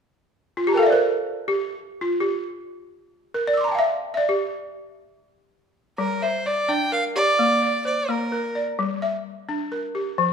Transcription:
0.57 0.67 F4 medium
0.67 0.74 G4 medium
0.67 0.82 A#5 soft
0.72 0.78 A#4 medium
0.72 0.90 G5 soft
0.72 0.86 A5 soft
0.77 0.93 A4 medium
0.77 0.93 F5 medium
0.83 1.00 D5 medium
0.83 0.97 E5 medium
0.90 1.50 A#4 medium
0.90 1.04 C5 medium
1.48 2.03 G4 medium
2.01 2.22 F4 medium
2.20 3.04 G4 medium
3.34 3.47 A#4 medium
3.47 3.79 D5 medium
3.54 3.71 D6 medium
3.54 3.68 E6 soft
3.61 3.78 A#5 medium
3.61 3.75 C6 soft
3.68 3.86 G5 medium
3.68 3.82 A5 soft
3.75 4.12 E5 medium
3.75 3.89 F5 medium
4.14 4.30 D5 medium
4.14 4.17 E5 medium
4.29 5.34 G4 medium
5.98 6.45 G3 medium
5.98 6.24 A#4 medium
6.22 6.48 C5 medium
6.22 6.92 E5 medium
6.46 7.16 D5 medium
6.46 6.71 D5 medium
6.69 7.15 D4 medium
6.69 6.92 G5 medium
6.92 7.62 A#4 medium
6.92 7.03 F5 medium
7.16 7.62 G4 medium
7.16 7.82 D5 medium
7.39 7.86 A#3 medium
7.62 8.32 D5 medium
7.85 8.55 C5 soft
7.85 8.11 D5 medium
8.09 8.55 A#3 medium
8.09 8.62 A#4 medium
8.32 9.02 A#4 medium
8.55 9.02 D5 medium
8.79 9.26 G3 medium
9.02 9.72 E5 medium
9.49 9.95 D4 medium
9.72 10.32 A#4 medium
9.95 10.32 G4 medium
10.18 10.32 F3 medium

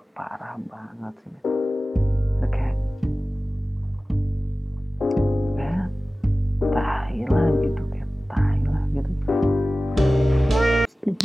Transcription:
1.44 2.94 C4 soft
1.44 2.94 D#4 soft
1.44 2.94 G4 soft
1.44 2.94 A#4 medium
1.96 2.86 G1 medium
3.03 3.93 G1 medium
4.10 4.99 G1 medium
5.01 5.67 C4 soft
5.01 5.67 D4 medium
5.01 5.67 F4 soft
5.01 5.67 G#4 medium
5.17 6.06 G1 medium
6.23 7.13 G1 medium
6.61 6.75 A#3 medium
6.61 6.75 D4 soft
6.61 6.76 D#4 soft
6.61 6.76 G4 medium
7.30 8.20 G1 medium
7.30 7.63 A#3 medium
7.30 7.64 D4 soft
7.30 7.64 D#4 medium
7.30 7.64 G4 medium
8.37 9.26 G1 medium
9.28 9.94 B3 medium
9.28 9.94 D4 medium
9.28 9.94 F4 medium
9.28 9.95 G4 medium
9.43 9.93 G1 medium
9.97 10.47 C2 medium
9.97 10.80 A#3 medium
9.97 10.80 D4 medium
9.97 10.80 D#4 medium
9.97 10.80 G4 medium
9.97 kick soft
9.97 ride medium
10.49 10.85 A#1 medium
10.49 10.85 A#3 medium
10.49 10.85 A#4 medium
10.49 hi-hat pedal medium
10.49 ride medium

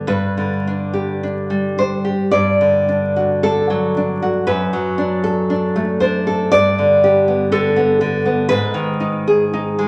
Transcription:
0.07 2.30 G2 soft
0.07 1.75 B4 medium
0.37 2.07 D3 soft
0.67 1.22 D4 soft
0.93 2.03 G4 soft
1.23 1.77 D4 soft
1.50 2.34 G3 soft
1.78 2.34 D4 soft
1.78 2.32 C5 medium
2.05 2.33 G4 soft
2.31 4.43 G2 soft
2.31 3.38 D5 medium
2.61 4.22 D3 soft
2.89 3.42 D4 soft
3.16 4.21 F#4 soft
3.43 3.96 D4 soft
3.43 4.44 A4 medium
3.70 4.48 F#3 soft
3.97 4.48 D4 soft
4.22 4.48 F#4 soft
4.47 6.48 F#2 medium
4.47 5.97 B4 medium
4.73 6.01 F#3 soft
4.98 5.49 D4 soft
5.24 6.26 A4 soft
5.50 6.00 D4 soft
5.76 6.52 A3 soft
6.00 6.52 D4 soft
6.00 6.50 C5 medium
6.27 6.52 A4 soft
6.52 8.44 G2 medium
6.52 7.46 D5 medium
6.78 7.51 D3 soft
7.04 8.48 G4 medium
7.28 7.75 B3 soft
7.52 8.00 D3 soft
7.52 8.45 A4 medium
7.76 8.24 B3 soft
8.01 8.49 D3 soft
8.25 8.49 B3 soft
8.49 9.88 G#2 medium
8.49 9.88 B4 medium
8.74 9.88 D#3 medium
9.00 9.52 D#4 medium
9.28 9.88 G#4 medium
9.53 9.88 D#4 medium
9.79 9.88 G#3 medium

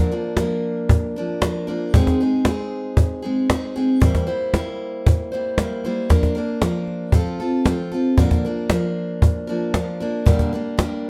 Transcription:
0.00 0.12 A#2 medium
0.00 0.12 D3 medium
0.00 0.12 F3 medium
0.00 0.11 A#3 medium
0.00 0.11 D4 medium
0.00 0.10 A#4 medium
0.11 0.36 F3 soft
0.11 0.37 A#3 soft
0.11 0.37 D4 soft
0.11 0.37 A#4 soft
0.37 1.15 F3 medium
0.37 1.16 A#3 medium
0.37 1.16 D4 medium
0.37 1.15 A#4 medium
0.37 cajon slap medium
0.89 cajon bass medium
1.16 1.40 F3 soft
1.16 1.41 A#3 soft
1.16 1.42 D4 soft
1.16 1.42 A#4 medium
1.41 1.67 F3 soft
1.41 1.67 A#3 soft
1.41 1.67 D4 medium
1.41 1.66 A#4 medium
1.41 cajon slap medium
1.67 1.94 F3 soft
1.67 1.94 A#3 soft
1.67 1.94 D4 soft
1.67 1.93 A#4 soft
1.67 cajon slap soft
1.94 2.20 G#2 medium
1.94 2.20 D#3 medium
1.94 2.20 G#3 medium
1.94 2.20 C4 medium
1.94 2.20 D#4 medium
1.94 2.19 G#4 medium
1.94 cajon bass medium
2.07 cajon bass medium
2.07 cajon slap soft
2.21 2.45 G#3 soft
2.21 2.46 C4 soft
2.21 2.46 D#4 soft
2.21 2.46 G#4 medium
2.45 3.24 G#3 medium
2.45 3.23 C4 medium
2.45 3.22 D#4 medium
2.45 3.21 G#4 medium
2.45 cajon slap medium
2.97 cajon bass medium
3.22 3.49 G#3 soft
3.22 3.49 C4 soft
3.22 3.50 D#4 soft
3.22 3.49 G#4 medium
3.50 3.76 G#3 soft
3.50 3.76 C4 medium
3.50 3.75 D#4 medium
3.50 3.74 G#4 medium
3.50 cajon slap medium
3.76 4.01 G#3 soft
3.76 4.01 C4 soft
3.76 4.01 D#4 soft
3.76 4.02 G#4 medium
3.76 cajon slap soft
4.00 4.27 G2 medium
4.00 4.27 E3 medium
4.00 4.28 G3 medium
4.00 4.27 A#3 medium
4.00 4.26 E4 medium
4.00 4.26 C5 medium
4.00 cajon bass medium
4.15 cajon bass medium
4.15 cajon slap soft
4.27 4.53 G3 soft
4.27 4.53 A#3 soft
4.27 4.53 E4 medium
4.27 4.53 C5 medium
4.54 5.32 G3 medium
4.54 5.32 A#3 medium
4.54 5.32 E4 medium
4.54 5.31 C5 medium
4.54 cajon slap medium
5.06 cajon bass medium
5.32 5.58 G3 soft
5.32 5.58 A#3 soft
5.32 5.58 E4 soft
5.32 5.58 C5 medium
5.58 5.84 G3 soft
5.58 5.84 A#3 medium
5.58 5.84 E4 medium
5.58 5.83 C5 medium
5.58 cajon slap medium
5.84 6.09 G3 soft
5.84 6.09 A#3 soft
5.84 6.10 E4 medium
5.84 6.10 C5 medium
5.84 cajon slap soft
6.10 6.36 F3 medium
6.10 6.36 A#3 medium
6.10 6.35 D4 medium
6.10 6.34 A#4 medium
6.10 cajon bass medium
6.10 cajon slap soft
6.23 cajon bass medium
6.23 cajon slap soft
6.35 6.61 A#3 soft
6.35 6.61 D4 soft
6.35 6.61 A#4 medium
6.61 7.12 F3 medium
6.61 7.13 A#3 medium
6.61 7.13 D4 medium
6.61 7.15 A#4 medium
6.61 cajon slap medium
6.87 cajon slap soft
7.12 7.39 F3 medium
7.12 7.40 C4 medium
7.12 7.39 F4 medium
7.12 7.39 A4 medium
7.12 cajon bass medium
7.26 cajon slap soft
7.39 7.65 C4 soft
7.39 7.66 F4 soft
7.39 7.66 A4 medium
7.39 cajon slap soft
7.65 7.91 F3 medium
7.65 7.92 C4 medium
7.65 7.92 F4 medium
7.65 7.90 A4 medium
7.65 cajon slap medium
7.92 8.18 C4 soft
7.92 8.18 F4 soft
7.92 8.18 A4 medium
7.92 cajon slap soft
8.17 8.44 A#2 medium
8.17 8.44 D3 medium
8.17 8.44 F3 medium
8.17 8.44 A#3 medium
8.17 8.44 D4 medium
8.17 8.43 A#4 medium
8.17 cajon bass medium
8.31 cajon bass medium
8.31 cajon slap soft
8.45 8.69 F3 soft
8.45 8.70 A#3 soft
8.45 8.71 D4 medium
8.45 8.70 A#4 soft
8.70 9.48 F3 medium
8.70 9.49 A#3 medium
8.70 9.48 D4 medium
8.70 9.47 A#4 medium
8.70 cajon slap medium
9.22 cajon bass medium
9.47 9.73 F3 soft
9.47 9.74 A#3 soft
9.47 9.74 D4 soft
9.47 9.74 A#4 medium
9.74 10.00 F3 medium
9.74 10.00 A#3 medium
9.74 10.00 D4 medium
9.74 9.99 A#4 medium
9.74 cajon slap medium
10.00 10.26 F3 soft
10.00 10.26 A#3 soft
10.00 10.26 D4 soft
10.00 10.26 A#4 medium
10.00 cajon slap soft
10.26 10.52 A#2 medium
10.26 10.52 D3 medium
10.26 10.52 G3 medium
10.26 10.52 A#3 medium
10.26 10.53 D4 medium
10.26 10.51 A#4 medium
10.26 cajon bass medium
10.39 cajon bass medium
10.39 cajon slap soft
10.53 10.76 G3 soft
10.53 10.78 A#3 soft
10.53 10.78 D4 medium
10.53 10.78 A#4 medium
10.78 11.09 G3 medium
10.78 11.09 A#3 medium
10.78 11.09 D4 medium
10.78 11.09 A#4 medium
10.78 cajon slap medium

